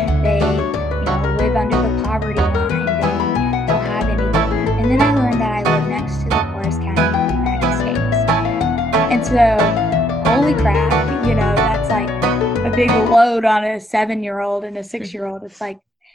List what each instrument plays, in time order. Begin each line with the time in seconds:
0.07 upright bass D2, steel-string acoustic guitar D3, resonator guitar played with a steel bar F#5
0.25 resonator guitar played with a steel bar E5
0.40 steel-string acoustic guitar D3 A3 D4 F#4, five-string banjo A3 D4 F#4, resonator guitar played with a steel bar D5
0.57 steel-string acoustic guitar D4 F#4, resonator guitar played with a steel bar C#5
0.74 upright bass D2, steel-string acoustic guitar G#2, resonator guitar played with a steel bar D5
0.91 resonator guitar played with a steel bar B4
1.06 upright bass C#2, steel-string acoustic guitar C#3, five-string banjo A3 D4 F#4, resonator guitar played with a steel bar C#5
1.24 resonator guitar played with a steel bar A#4
1.39 upright bass B1, steel-string acoustic guitar B2, resonator guitar played with a steel bar B4
1.71 upright bass B1, steel-string acoustic guitar F#3 B3 D#4 F#4, five-string banjo B3 D#4 F#4
2.04 upright bass C#2, steel-string acoustic guitar G#2
2.22 resonator guitar played with a steel bar D#5
2.36 upright bass D#2, steel-string acoustic guitar F#2, five-string banjo B3 D#4 F#4, resonator guitar played with a steel bar C#5
2.54 resonator guitar played with a steel bar A#4
2.69 steel-string acoustic guitar E2, upright bass E2, resonator guitar played with a steel bar B4
2.87 resonator guitar played with a steel bar E5
3.01 steel-string acoustic guitar E3 G#3 B3 E4, five-string banjo B3 E4, resonator guitar played with a steel bar G#5
3.20 resonator guitar played with a steel bar B5
3.35 upright bass B1, steel-string acoustic guitar B2, resonator guitar played with a steel bar G#5
3.53 resonator guitar played with a steel bar F#5
3.68 steel-string acoustic guitar E3 G#3 B3 E4, five-string banjo B3 E4, resonator guitar played with a steel bar E5
3.85 resonator guitar played with a steel bar D5
4.01 upright bass A1, steel-string acoustic guitar A2, resonator guitar played with a steel bar C#5
4.18 resonator guitar played with a steel bar B4
4.33 steel-string acoustic guitar E3 A3 C#4 E4, mandolin A3 E4 C#5 A5, five-string banjo A3 C#4 E4, resonator guitar played with a steel bar A4
4.51 resonator guitar played with a steel bar G#4
4.66 upright bass G#1, steel-string acoustic guitar G#2, resonator guitar played with a steel bar A4
4.84 resonator guitar played with a steel bar B4
4.99 upright bass A1, steel-string acoustic guitar A2, mandolin A3 E4 C#5 A5, five-string banjo A3 C#4 E4, resonator guitar played with a steel bar C#5
5.16 resonator guitar played with a steel bar D5
5.31 upright bass B1, steel-string acoustic guitar B2, resonator guitar played with a steel bar D#5
5.65 steel-string acoustic guitar D#3 A3 B3 F#4, five-string banjo A3 D#4 F#4, mandolin B3 F#4 D#5 A5
5.82 steel-string acoustic guitar B3 F#4
5.98 upright bass C#2, steel-string acoustic guitar G#2
6.30 upright bass D#2, steel-string acoustic guitar F#2, five-string banjo A3 D#4 F#4, mandolin B3 F#4 D#5 A5
6.63 upright bass E2, steel-string acoustic guitar E2
6.96 steel-string acoustic guitar E3 G#3 B3 E4, mandolin B3 E4 B4 G#5, five-string banjo B3 E4
7.14 resonator guitar played with a steel bar G5
7.29 upright bass B1, steel-string acoustic guitar B2, resonator guitar played with a steel bar G#5
7.46 resonator guitar played with a steel bar F#5
7.61 steel-string acoustic guitar E3 G#3 B3 E4, mandolin B3 E4 B4 G#5, five-string banjo B3 E4, resonator guitar played with a steel bar E5
7.80 resonator guitar played with a steel bar D5
7.95 upright bass A1, steel-string acoustic guitar A2, resonator guitar played with a steel bar C#5
8.12 resonator guitar played with a steel bar E5
8.27 steel-string acoustic guitar E3 A3 C#4 E4, mandolin A3 E4 C#5 A5, five-string banjo A3 C#4 E4, resonator guitar played with a steel bar G#5
8.45 resonator guitar played with a steel bar F5
8.61 upright bass E1, steel-string acoustic guitar E2, resonator guitar played with a steel bar F#5
8.78 resonator guitar played with a steel bar F5
8.93 steel-string acoustic guitar E3 A3 C#4 E4, mandolin A3 E4 C#5 A5, five-string banjo A3 C#4 E4, resonator guitar played with a steel bar E5
9.11 steel-string acoustic guitar C#4 E4, resonator guitar played with a steel bar D5
9.26 upright bass A1, steel-string acoustic guitar A2, resonator guitar played with a steel bar C#5
9.43 resonator guitar played with a steel bar D5
9.59 upright bass A1, steel-string acoustic guitar E3 A3 C#4 E4, mandolin A3 E4 C#5 A5, five-string banjo A3 C#4 E4, resonator guitar played with a steel bar E5
9.76 steel-string acoustic guitar C#4 E4, resonator guitar played with a steel bar F5
9.92 upright bass B1, steel-string acoustic guitar E2, resonator guitar played with a steel bar E5
10.09 resonator guitar played with a steel bar D5
10.25 upright bass C#2, steel-string acoustic guitar E3 A3 C#4 E4, mandolin A3 E4 C#5 A5, five-string banjo A3 C#4 E4, resonator guitar played with a steel bar C#5
10.42 steel-string acoustic guitar C#4 E4, resonator guitar played with a steel bar B4
10.58 upright bass D2, steel-string acoustic guitar D3, resonator guitar played with a steel bar A4
10.75 resonator guitar played with a steel bar A#4
10.90 steel-string acoustic guitar D3 A3 D4 F#4, mandolin A3 F#4 D5 A5, five-string banjo A3 D4 F#4, resonator guitar played with a steel bar B4
11.08 steel-string acoustic guitar D4 F#4, resonator guitar played with a steel bar C#5
11.23 upright bass G#1, steel-string acoustic guitar D3, resonator guitar played with a steel bar D5
11.41 resonator guitar played with a steel bar F#4
11.56 upright bass A1, steel-string acoustic guitar C#3, mandolin A3 F#4 D5 A5, five-string banjo A3 D4 F#4, resonator guitar played with a steel bar E5
11.74 resonator guitar played with a steel bar D5
11.90 upright bass B1, steel-string acoustic guitar B2, resonator guitar played with a steel bar D#5
12.07 resonator guitar played with a steel bar C#5
12.22 steel-string acoustic guitar F#3 B3 D#4 F#4, mandolin B3 F#4 D#5 B5, five-string banjo B3 D#4 F#4, resonator guitar played with a steel bar B4
12.41 resonator guitar played with a steel bar A4
12.55 upright bass F#1, steel-string acoustic guitar F#2, resonator guitar played with a steel bar B4
12.73 resonator guitar played with a steel bar D#5
12.88 steel-string acoustic guitar F#3 B3 D#4 F#4, mandolin B3 F#4 D#5 B5, five-string banjo B3 D#4 F#4, resonator guitar played with a steel bar F#5
13.06 resonator guitar played with a steel bar B5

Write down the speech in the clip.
They you know live under the poverty line. They don't have anything. And then i learned that i live next to the poorest county in the united states. And so holy crap you know that's like a big load on a seven year old and a six year old it's like